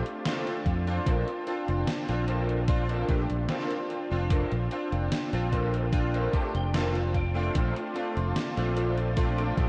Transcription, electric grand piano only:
0.25 0.82 A3 medium
0.25 0.82 C4 medium
0.25 0.82 D4 medium
0.25 0.82 F4 loud
0.87 1.42 C4 medium
0.87 1.42 D4 medium
0.87 1.42 F4 loud
1.46 2.03 C4 medium
1.46 2.04 D4 medium
1.46 2.04 F4 medium
2.08 2.64 C4 medium
2.08 2.64 D4 medium
2.08 2.64 F4 loud
2.68 3.04 C4 medium
2.68 3.04 D4 medium
2.68 3.05 F4 loud
3.08 3.25 A3 medium
3.08 3.26 C4 medium
3.08 3.26 D4 medium
3.08 3.26 G4 medium
3.49 4.06 C4 medium
3.49 4.06 D4 medium
3.49 4.06 F4 loud
4.11 4.66 C4 medium
4.11 4.66 D4 medium
4.11 4.67 F4 loud
4.71 5.28 C4 medium
4.71 5.28 D4 medium
4.71 5.28 F4 medium
5.33 5.88 C4 medium
5.33 5.88 D4 medium
5.33 5.89 F4 loud
5.92 6.28 C4 loud
5.92 6.28 D4 medium
5.92 6.29 F4 loud
6.32 6.50 A3 medium
6.32 6.50 C4 medium
6.32 6.50 D4 medium
6.32 6.50 G4 medium
6.73 7.30 C4 medium
6.73 7.30 D4 medium
6.73 7.31 F4 loud
7.34 7.90 A3 medium
7.34 7.90 C4 medium
7.34 7.91 D4 medium
7.34 7.91 F4 loud
7.94 8.51 A3 medium
7.94 8.52 C4 medium
7.94 8.52 D4 medium
7.94 8.52 F4 medium
8.56 9.12 A3 medium
8.56 9.12 C4 medium
8.56 9.13 D4 medium
8.56 9.13 F4 loud
9.16 9.53 A3 loud
9.16 9.53 C4 medium
9.16 9.53 D4 medium
9.16 9.53 F4 loud
9.57 9.69 A3 medium
9.57 9.69 C4 medium
9.57 9.69 D4 medium
9.57 9.69 G4 medium

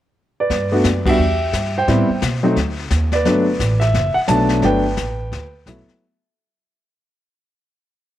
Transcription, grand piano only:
0.40 1.04 B4 soft
0.40 1.10 D5 medium
0.72 0.84 A3 medium
0.72 0.84 B3 medium
0.72 0.84 D4 medium
0.72 0.84 F#4 medium
1.06 1.18 G3 medium
1.06 1.18 B3 medium
1.06 1.18 D4 medium
1.06 1.18 F#4 medium
1.06 1.72 G4 soft
1.06 1.72 E5 medium
1.78 2.41 C5 medium
1.78 2.21 G5 medium
1.88 2.07 G3 medium
1.88 2.07 B3 medium
1.88 2.07 C4 medium
1.88 2.08 E4 medium
2.43 2.55 F#3 medium
2.43 2.55 A3 medium
2.43 2.55 C4 medium
2.43 2.56 D#4 medium
3.13 3.79 B4 medium
3.13 3.78 D5 medium
3.26 3.45 F#3 medium
3.26 3.45 A3 medium
3.26 3.45 B3 medium
3.26 3.45 D4 medium
3.80 4.13 E5 medium
4.14 4.19 F#5 medium
4.28 4.61 F#3 medium
4.28 4.62 A3 soft
4.28 4.62 B3 soft
4.28 4.62 D4 medium
4.28 4.64 A5 medium
4.63 4.82 F#3 medium
4.63 4.83 A3 medium
4.63 4.83 B3 medium
4.63 4.83 D4 medium
4.63 5.64 B4 medium
4.63 5.64 G5 medium
5.68 6.02 F#3 medium
5.68 6.02 A3 soft
5.68 6.02 B3 medium
5.68 6.02 E4 medium

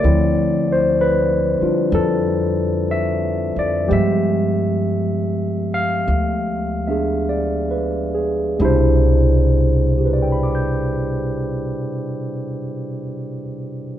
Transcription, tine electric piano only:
0.00 3.88 D3 medium
0.00 0.22 C#5 soft
0.00 0.66 D5 medium
0.04 3.86 F3 soft
0.04 3.89 C4 soft
0.04 3.89 E4 medium
0.72 1.01 C5 medium
1.01 1.89 B4 medium
1.59 3.88 G3 soft
1.59 3.89 D4 soft
1.59 3.89 F4 soft
1.95 2.86 A4 medium
2.91 3.53 E5 medium
3.59 3.91 D5 medium
3.87 8.59 F3 medium
3.87 8.59 G#3 soft
3.87 6.86 B3 soft
3.87 8.59 G4 medium
3.93 4.92 E5 medium
5.74 8.14 F5 medium
6.87 8.59 B3 soft
6.87 8.60 D4 soft
6.87 8.14 G#4 soft
6.87 7.53 E5 soft
7.29 8.12 D5 soft
7.71 8.41 B4 soft
8.15 8.87 G#4 soft
8.59 11.76 B2 medium
8.59 11.75 C3 medium
8.59 11.76 G3 medium
8.59 11.77 D4 soft
8.59 11.78 E4 medium
8.65 11.77 C5 medium
9.98 13.10 G4 soft
10.05 13.17 B4 soft
10.13 13.25 D5 soft
10.22 13.34 G5 soft
10.32 13.44 B5 soft
10.43 13.55 D6 soft
10.55 13.67 G6 soft

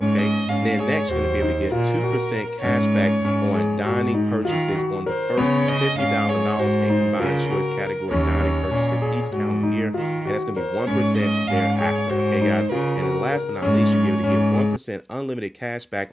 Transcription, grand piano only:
0.00 0.11 C#4 medium
0.18 0.42 C#4 medium
0.49 0.73 C#4 medium
0.80 1.04 G#4 medium
1.11 1.34 F#4 medium
1.42 1.65 D#4 medium
1.72 1.95 F4 medium
2.03 2.26 F#4 medium
2.33 2.57 A#4 medium
2.64 2.87 C#4 medium
2.94 3.17 C#4 medium
3.25 3.48 C#4 medium
3.54 3.78 G#4 medium
3.85 4.08 F#4 medium
4.14 4.38 D#4 medium
4.45 4.68 F4 medium
4.76 4.99 F#4 medium
5.06 5.30 A#4 medium
5.37 5.61 B3 loud
5.68 5.91 C#4 medium
5.98 6.21 C#4 medium
6.28 6.52 G#4 medium
6.59 6.82 F#4 medium
6.90 7.13 D#4 medium
7.20 7.43 F4 medium
7.50 7.73 F#4 medium
7.81 8.04 A#4 medium
8.11 8.34 C#4 medium
8.40 8.64 C#4 medium
8.71 8.95 C#4 medium
9.02 9.25 G#4 medium
9.32 9.56 F#4 medium
9.63 9.87 D#4 medium
9.94 10.18 F4 medium
10.25 10.49 F#4 medium
10.56 10.80 A#4 medium
10.87 11.11 C#4 loud
11.20 11.43 C#4 medium
11.50 11.73 C#4 medium
11.80 12.04 G#4 medium
12.11 12.34 F#4 medium
12.41 12.65 D#4 medium
12.72 12.95 F4 medium
13.02 13.25 F#4 medium
13.32 13.56 A#4 medium
13.62 13.86 C#4 loud
13.92 14.16 C#4 medium
14.23 14.47 C#4 loud
14.54 14.76 G#4 medium

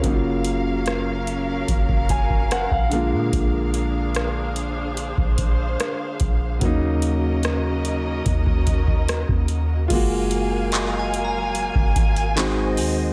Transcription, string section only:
0.00 2.89 C#4 medium
0.00 4.52 A#4 medium
0.00 6.57 F5 medium
0.04 2.89 F#3 medium
2.92 6.58 D4 medium
2.92 6.58 G#4 medium
4.57 6.60 C5 medium
6.62 9.87 C#4 medium
6.62 9.88 F#4 medium
6.62 9.87 A#4 medium
6.62 9.87 D#5 medium
9.90 13.12 F#3 medium
9.90 12.34 A#4 medium
9.90 12.34 F5 medium
9.90 13.12 G#5 medium
12.37 13.12 C5 medium
12.37 13.12 D#5 medium

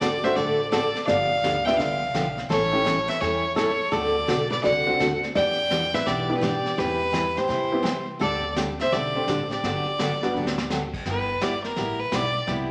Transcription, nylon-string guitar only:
0.00 0.20 A4 medium
0.24 0.37 C5 medium
0.37 0.71 A4 medium
0.72 1.05 A4 medium
1.07 1.62 D5 medium
1.67 1.80 E5 medium
1.80 2.38 D5 medium
2.50 3.08 A4 medium
3.08 3.20 B4 medium
3.20 3.55 A4 medium
3.56 3.90 A4 medium
3.92 4.50 A4 medium
4.50 4.63 B4 medium
4.64 5.18 D5 medium
5.35 5.90 D5 medium
5.94 6.07 B4 medium
6.07 6.37 G4 medium
6.38 6.41 G4 medium
6.43 6.77 G4 medium
6.78 7.36 G4 medium
7.38 8.08 G4 medium
8.21 8.54 A4 medium
8.82 8.95 C5 medium
8.95 9.52 A4 medium
9.53 10.67 G4 medium

